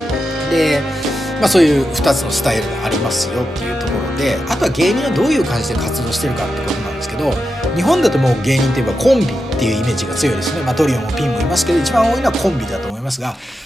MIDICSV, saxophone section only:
0, 0, Header, 1, 2, 480
1, 0, Start_track
1, 0, Key_signature, -4, "major"
1, 0, Tempo, 628272
1, 75, Time_signature, 6, 3, 24, 8
1, 9857, End_track
2, 0, Start_track
2, 0, Title_t, "Saxophone section"
2, 0, Program_c, 0, 65
2, 80, Note_on_c, 0, 55, 87
2, 87, Note_on_c, 0, 51, 77
2, 90, Note_on_c, 0, 60, 117
2, 766, Note_off_c, 0, 55, 0
2, 769, Note_off_c, 0, 51, 0
2, 787, Note_off_c, 0, 60, 0
2, 794, Note_on_c, 0, 54, 81
2, 796, Note_on_c, 0, 51, 81
2, 796, Note_on_c, 0, 60, 102
2, 1244, Note_off_c, 0, 60, 0
2, 1284, Note_on_c, 0, 58, 98
2, 1482, Note_off_c, 0, 54, 0
2, 1483, Note_off_c, 0, 51, 0
2, 1518, Note_off_c, 0, 58, 0
2, 1525, Note_on_c, 0, 46, 79
2, 1535, Note_on_c, 0, 55, 113
2, 2687, Note_off_c, 0, 46, 0
2, 2722, Note_off_c, 0, 55, 0
2, 2749, Note_on_c, 0, 58, 100
2, 2962, Note_on_c, 0, 53, 84
2, 2969, Note_on_c, 0, 56, 86
2, 2970, Note_off_c, 0, 58, 0
2, 2976, Note_on_c, 0, 60, 115
2, 3479, Note_off_c, 0, 60, 0
2, 3645, Note_off_c, 0, 53, 0
2, 3648, Note_off_c, 0, 56, 0
2, 3692, Note_on_c, 0, 53, 79
2, 3699, Note_on_c, 0, 56, 81
2, 3704, Note_on_c, 0, 60, 114
2, 4136, Note_off_c, 0, 60, 0
2, 4169, Note_on_c, 0, 58, 98
2, 4370, Note_off_c, 0, 53, 0
2, 4373, Note_off_c, 0, 56, 0
2, 4380, Note_on_c, 0, 46, 75
2, 4388, Note_on_c, 0, 51, 79
2, 4396, Note_on_c, 0, 55, 106
2, 4399, Note_off_c, 0, 58, 0
2, 5553, Note_off_c, 0, 46, 0
2, 5557, Note_off_c, 0, 51, 0
2, 5592, Note_off_c, 0, 55, 0
2, 5604, Note_on_c, 0, 58, 92
2, 5836, Note_off_c, 0, 58, 0
2, 5845, Note_on_c, 0, 51, 74
2, 5847, Note_on_c, 0, 55, 78
2, 5861, Note_on_c, 0, 60, 110
2, 6428, Note_off_c, 0, 51, 0
2, 6428, Note_off_c, 0, 55, 0
2, 6428, Note_off_c, 0, 60, 0
2, 6558, Note_on_c, 0, 52, 77
2, 6558, Note_on_c, 0, 55, 75
2, 6563, Note_on_c, 0, 60, 101
2, 6812, Note_off_c, 0, 60, 0
2, 7056, Note_on_c, 0, 58, 91
2, 7242, Note_off_c, 0, 52, 0
2, 7243, Note_off_c, 0, 55, 0
2, 7266, Note_off_c, 0, 58, 0
2, 7282, Note_on_c, 0, 48, 74
2, 7282, Note_on_c, 0, 51, 76
2, 7290, Note_on_c, 0, 56, 101
2, 8445, Note_off_c, 0, 48, 0
2, 8445, Note_off_c, 0, 51, 0
2, 8449, Note_off_c, 0, 56, 0
2, 8489, Note_on_c, 0, 58, 91
2, 8719, Note_off_c, 0, 58, 0
2, 8736, Note_on_c, 0, 55, 75
2, 8744, Note_on_c, 0, 60, 108
2, 9413, Note_off_c, 0, 55, 0
2, 9448, Note_off_c, 0, 60, 0
2, 9450, Note_on_c, 0, 55, 70
2, 9451, Note_on_c, 0, 49, 69
2, 9452, Note_on_c, 0, 58, 98
2, 9857, Note_off_c, 0, 49, 0
2, 9857, Note_off_c, 0, 55, 0
2, 9857, Note_off_c, 0, 58, 0
2, 9857, End_track
0, 0, End_of_file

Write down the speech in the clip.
で、まあそういう2つのスタイルがありますよっていうところで、あとは芸人はどういう感じで活動してるかってことなんですけど、日本だともう芸人といえばコンビっていうイメージが強いですね。まあトリオもピンもいますけど、一番多いのはコンビだと思いますが、